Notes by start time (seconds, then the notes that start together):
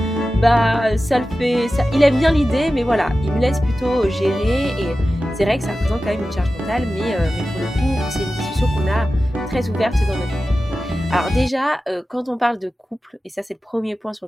Already playing: E2 A3 A4
0.07 davul high
0.15 A3 C#4 E4 A4, davul high
0.27 davul high
0.34 A1, davul low
0.47 davul high
0.54 A3 C#4 E4 A4, davul high
0.66 davul high
0.72 A3 C#4 E4 A4, davul high
0.84 davul high
0.90 A1, davul low
1.11 A3 C#4 E4 A4, davul high
1.30 E2 A4, davul high
1.43 davul high
1.51 A3 C#4 E4 A4, davul high
1.55 B4
1.64 davul high
1.71 A1 C#5, davul low
1.91 A3 C#4 E4 A4 D5, davul high
2.08 A3 C#4 E4 A4 E5, davul high
2.19 davul high
2.27 D2 D5, davul low
2.48 A3 D4 F#4 A4 C#5, davul high
2.60 B4
2.68 A1 A4, davul high
2.79 davul high
2.89 A3 D4 F#4 A4, davul high
2.99 davul high
3.08 D2, davul low
3.27 A3 D4 F#4 A4, davul high
3.38 davul high
3.45 A3 D4 F#4 A4, davul high
3.54 davul high
3.62 B1 B4, davul low
3.84 B3 D4 F#4 B4, davul high
4.03 F#2 C#5, davul high
4.25 B3 D4 F#4 B4 D5, davul high
4.35 davul high
4.43 B1 E5, davul low
4.64 B3 D4 F#4 B4, davul high
4.73 davul high
4.81 B3 D4 F#4 B4, davul high
4.92 davul high
4.99 E2, davul low
5.11 davul high
5.20 B3 E4 G#4 B4, davul high
5.32 davul high
5.41 B1, davul high
5.61 B3 E4 G#4 B4, davul high
5.66 E5
5.72 davul high
5.81 E2, davul low
5.85 D5
5.92 davul high
6.01 B3 E4 G#4 B4, davul high
6.05 C#5
6.19 B3 E4 G#4 B4, davul high
6.23 D5
6.29 davul high
6.37 A1, davul low
6.42 E5
6.58 A3 C#4 E4 A4, davul high
6.78 E2, davul high
6.89 davul high
6.99 A3 C#4 E4 A4, davul high
7.10 davul high
7.18 A1, davul low
7.24 F#5
7.39 A3 C#4 E4 A4, davul high
7.45 E5
7.50 davul high
7.57 A3 C#4 E4 A4, davul high
7.62 F#5
7.67 davul high
7.75 D2 G#5, davul low
7.96 A3 D4 F#4 A4, davul high
8.01 F#5
8.15 A1, davul high
8.28 davul high
8.36 A3 D4 F#4 A4 A5, davul high
8.48 davul high
8.55 D2 A5, davul low
8.75 A3 D4 F#4 A4, davul high
8.87 davul high
8.94 A3 D4 F#4 A4, davul high
9.11 B1, davul low
9.33 B3 D4 F#4 B4, davul high
9.52 F#2, davul high
9.74 B3 D4 F#4 B4, davul high
9.85 davul high
9.93 B1 G#5, davul low
10.13 B3 D4 F#4 B4 F#5, davul high
10.24 davul high
10.30 B3 D4 F#4 B4 E5, davul high
10.42 davul high
10.47 A1 D5, davul low
10.62 davul high
10.69 A3 C#4 E4 A4, davul high
10.89 E2 E5, davul high
11.03 davul high
11.10 A3 C#4 E4 A4 F#5
11.14 davul high
11.28 A1 G#5
11.32 davul low
11.44 davul high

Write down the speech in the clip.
Bah, ça le fait, il aime bien l'idée, mais voilà, il me laisse plutôt gérer et c'est vrai que ça représente quand même une charge mentale, mais, euh, mais pour le coup, c'est une discussion qu'on a très ouverte dans notre couple. Alors déjà, euh, quand on parle de couple, et ça c'est le premier point sur